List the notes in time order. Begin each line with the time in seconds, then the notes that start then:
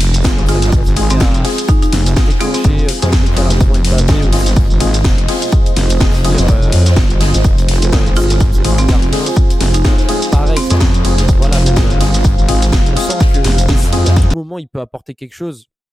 Already playing: F1 F4 C5 G#5
0.00 snare, closed hi-hat, open hi-hat, ride
0.14 closed hi-hat, shaker
0.24 G1 G#3 C4 F4 G#4, kick, snare, closed hi-hat, shaker
0.38 closed hi-hat, shaker
0.48 G#3 C4 F4 G#4, snare, closed hi-hat, open hi-hat, ride
0.62 snare, closed hi-hat, shaker
0.72 G1, kick, closed hi-hat, shaker
0.86 G1, shaker
0.96 G#1 G#3 C4 F4 G#4, closed hi-hat, open hi-hat, ride
1.10 C4, snare, closed hi-hat, shaker
1.20 F1 C4, kick, snare, closed hi-hat, shaker
1.34 closed hi-hat, shaker
1.44 G#3 C4 F4 G#4, snare, open hi-hat, ride
1.58 closed hi-hat, shaker
1.69 D#4, kick, closed hi-hat, shaker
1.82 D#4, closed hi-hat, shaker
1.92 F1, snare, closed hi-hat, open hi-hat, ride
2.06 closed hi-hat, shaker
2.16 G#3 C4 F4 G#4, kick, snare, closed hi-hat, shaker
2.30 snare, closed hi-hat, shaker
2.40 G#3 C4 F4 G#4, closed hi-hat, open hi-hat, ride
2.54 C4, snare, closed hi-hat, shaker
2.64 G1, kick, closed hi-hat, shaker
2.78 shaker
2.89 closed hi-hat, open hi-hat, ride
3.02 F2 G#3 C4 F4 G#4, snare, closed hi-hat, shaker
3.13 kick, snare, closed hi-hat, shaker
3.26 closed hi-hat, shaker
3.36 F1 G#3 C4 F4 G#4, closed hi-hat, open hi-hat, ride
3.50 snare, closed hi-hat, shaker
3.60 F1 D#5, kick, closed hi-hat, shaker
3.74 closed hi-hat, shaker
3.84 snare, closed hi-hat, open hi-hat, ride
3.98 closed hi-hat, shaker
4.08 G1 G#3 C4 F4 G#4, kick, snare, closed hi-hat, shaker
4.22 closed hi-hat, shaker
4.32 G#3 C4 F4 G#4, snare, closed hi-hat, open hi-hat, ride
4.46 snare, closed hi-hat, shaker
4.56 G1, kick, closed hi-hat, shaker
4.70 G1, shaker
4.80 G#1 G#3 C4 F4 G#4, closed hi-hat, open hi-hat, ride
4.94 snare, closed hi-hat, shaker
5.04 F1, kick, snare, closed hi-hat, shaker
5.18 closed hi-hat, shaker
5.28 G#3 C4 F4 G#4, snare, open hi-hat, ride
5.42 closed hi-hat, shaker
5.52 kick, closed hi-hat, shaker
5.66 closed hi-hat, shaker
5.76 F1, snare, closed hi-hat, open hi-hat, ride
5.89 closed hi-hat, shaker
6.00 F1 G#3 C4 F4 G#4, kick, snare, closed hi-hat, shaker
6.14 snare, closed hi-hat, shaker
6.24 G#3 C4 F4 G#4, closed hi-hat, open hi-hat, ride
6.38 F1, snare, closed hi-hat, shaker
6.48 kick, closed hi-hat, shaker
6.62 shaker
6.72 F2, closed hi-hat, open hi-hat, ride
6.86 snare, closed hi-hat, shaker
6.96 G1, kick, snare, closed hi-hat, shaker
7.10 closed hi-hat, shaker
7.20 G#3 C4 F4 G#4, snare, closed hi-hat, open hi-hat, ride
7.34 G#1, snare, closed hi-hat, shaker
7.44 F1 G#5, kick, closed hi-hat, shaker
7.58 closed hi-hat, shaker
7.68 snare, closed hi-hat, open hi-hat, ride
7.82 closed hi-hat, shaker
7.92 G1 G#3 C4 F4 G#4, kick, snare, closed hi-hat, shaker
8.06 closed hi-hat, shaker
8.16 G#3 C4 F4 G#4, snare, closed hi-hat, open hi-hat, ride
8.30 snare, closed hi-hat, shaker
8.40 G1, kick, closed hi-hat, shaker
8.54 G1, shaker
8.65 G#1 G#3 C4 F4 G#4, closed hi-hat, open hi-hat, ride
8.78 C4, snare, closed hi-hat, shaker
8.88 F1 C4, kick, snare, closed hi-hat, shaker
9.02 closed hi-hat, shaker
9.12 G#3 C4 F4 G#4, snare, open hi-hat, ride
9.26 closed hi-hat, shaker
9.36 kick, closed hi-hat, shaker
9.50 closed hi-hat, shaker
9.60 F1, snare, closed hi-hat, open hi-hat, ride
9.74 D#4, closed hi-hat, shaker
9.84 G#3 C4 D#4 F4 G#4, kick, snare, closed hi-hat, shaker
9.98 snare, closed hi-hat, shaker
10.09 G#3 C4 F4 G#4, closed hi-hat, open hi-hat, ride
10.22 snare, closed hi-hat, shaker
10.33 G1, kick, closed hi-hat, shaker
10.46 shaker
10.56 C4, closed hi-hat, open hi-hat, ride
10.70 F2 G#3 C4 F4 G#4, snare, closed hi-hat, shaker
10.80 kick, snare, closed hi-hat, shaker
10.94 closed hi-hat, shaker
11.05 F1 G#3 C4 F4 G#4, closed hi-hat, open hi-hat, ride
11.18 snare, closed hi-hat, shaker
11.28 F1 F5, kick, closed hi-hat, shaker
11.42 closed hi-hat, shaker
11.53 snare, closed hi-hat, open hi-hat, ride
11.66 closed hi-hat, shaker
11.76 G1 G#3 C4 F4 G#4, kick, snare, closed hi-hat, shaker
11.90 closed hi-hat, shaker
12.00 G#3 C4 F4 G#4, snare, closed hi-hat, open hi-hat, ride
12.14 snare, closed hi-hat, shaker
12.25 G1, kick, closed hi-hat, shaker
12.38 G1, shaker
12.48 G#1 G#3 C4 F4 G#4, closed hi-hat, open hi-hat, ride
12.62 snare, closed hi-hat, shaker
12.72 F1, kick, snare, closed hi-hat, shaker
12.86 closed hi-hat, shaker
12.96 G#3 C4 F4 G#4, snare, closed hi-hat, open hi-hat, ride
13.10 closed hi-hat, shaker
13.20 kick, snare, closed hi-hat, shaker
13.34 closed hi-hat, shaker
13.44 F1, snare, closed hi-hat, open hi-hat, ride
13.58 closed hi-hat, shaker
13.68 F1 G#3 C4 F4 G#4, kick, snare, closed hi-hat, shaker
13.82 F2, snare, closed hi-hat, shaker
13.92 G#3 C4 F4 G#4, closed hi-hat, open hi-hat, ride
14.06 F2, snare, closed hi-hat, shaker
14.16 kick, snare, closed hi-hat, shaker
14.30 F1, snare, closed hi-hat, shaker